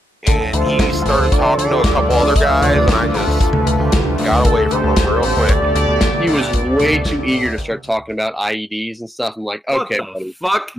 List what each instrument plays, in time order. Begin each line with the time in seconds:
0.27 analog synth bass D2, analog synth pad D3 F3 A3 F4 A4, analog synth lead A4, kick, closed hi-hat
0.40 analog synth bass D2
0.53 analog synth bass D2, analog polysynth D3 D4 F4 A4, analog synth lead C5, closed hi-hat
0.66 analog synth bass D2
0.79 analog synth bass D2, kick, snare, closed hi-hat
0.93 analog synth bass D2, analog polysynth D3 D4 F4 A4
1.06 analog synth bass A1, open hi-hat
1.19 analog synth bass D2
1.31 analog synth bass D2, analog polysynth D3 D4 F4 A4, analog synth lead D5, kick, closed hi-hat
1.45 analog synth bass D2
1.57 analog synth bass D2, analog synth lead D5, closed hi-hat
1.71 analog synth bass D2, analog polysynth D3 D4 F4 G4
1.84 analog synth bass D2, kick, snare, closed hi-hat
1.97 analog synth bass D2
2.10 analog synth bass D2, analog polysynth D3 D4 F4 A4, open hi-hat
2.23 analog synth bass D2
2.36 analog synth bass D2, analog synth pad B4, analog synth lead E5, kick, closed hi-hat
2.49 analog synth bass D2
2.62 analog synth bass D2, analog polysynth D3 D4 F4 A4, analog synth lead D5, closed hi-hat, mid tom
2.75 analog synth bass D2
2.88 analog synth bass D2, kick, snare, closed hi-hat
3.01 analog synth bass D2, analog polysynth D3 D4 F4 A4
3.14 analog synth bass A1, analog synth lead A4, open hi-hat
3.27 analog synth bass D2
3.40 analog synth bass D2, analog polysynth D3 D4 F4 A4, kick, closed hi-hat
3.53 analog synth bass D2, mid tom
3.67 analog synth bass D2, closed hi-hat
3.80 analog synth bass D2, analog polysynth D3 D4 F4 G4
3.92 analog synth bass D2, kick, snare, closed hi-hat, mid tom
4.06 analog synth bass D2
4.18 analog synth bass D2, analog polysynth D3 D4 F4 A4, open hi-hat
4.32 analog synth bass D2
4.45 analog synth bass D2, analog synth pad B2 G4 A4, analog synth lead A4, kick, closed hi-hat
4.58 analog synth bass D2
4.71 analog synth bass D2, analog polysynth D3 A3 G4 A4, analog synth lead C5, closed hi-hat
4.84 analog synth bass D2
4.96 kick, snare, closed hi-hat
5.10 analog synth bass D2, analog polysynth D3 A3 G4 A4
5.23 analog synth bass A1, open hi-hat
5.36 analog synth bass D2
5.49 analog synth bass D2, analog polysynth D3 B3 G4 A4, analog synth lead D5, kick, closed hi-hat
5.62 analog synth bass D2
5.75 analog synth bass D2, analog synth lead D5, closed hi-hat
5.88 analog synth bass D2, analog polysynth D3 B3 G4 A4
6.01 kick, snare, closed hi-hat
6.14 analog synth bass D2
6.27 analog synth bass D2, analog polysynth D3 B3 G4 A4, analog synth lead D5, open hi-hat
6.40 analog synth bass D2
6.53 analog synth bass D2, analog synth lead D5, kick, closed hi-hat
6.66 analog synth bass D2
6.79 analog synth bass D2, analog polysynth D3 B3 G4 A4, closed hi-hat, mid tom
6.92 analog synth bass D2
7.05 analog synth bass D2, kick, snare, closed hi-hat
7.18 analog synth bass D2, analog polysynth D3 B3 G4 A4
7.32 analog synth bass A1, open hi-hat
7.45 analog synth bass D2
7.58 analog polysynth D3 B3 G4 A4, kick, closed hi-hat
7.71 analog synth bass D2, mid tom
7.84 analog synth bass D2, closed hi-hat
7.97 analog synth bass D2, analog polysynth D3 B3 G4 A4
8.09 analog synth bass D2, kick, snare, closed hi-hat, mid tom
8.23 analog synth bass D2
8.36 analog synth bass D2, analog polysynth D3 B3 G4 A4, open hi-hat
8.49 analog synth bass D2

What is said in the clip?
and he started talking to a couple other guys, and I just got away from him real quick. He was way too eager to start talking about IEDs and stuff. I'm like, okay, what the buddy. fuck.